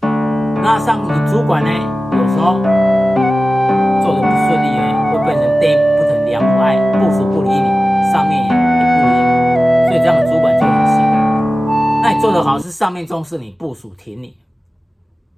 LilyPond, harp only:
\new Staff \with { instrumentName = "Harp" } { \clef bass \time 4/4 \key d \mixolydian \tempo 4 = 57 d,8 a,8 d8 a,8 c,8 g,8 c8 g,8 | d,8 a,4. c,8 g,4. | e,8 b,4. d,8 a,4. | }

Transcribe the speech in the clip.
那像你主管呢，有时候做的不顺利呢，会被人爹不疼娘不爱，部署不理你，上面也也不理你。所以这样的主管就很辛苦。那你做得好，是上面重视你，部署挺你。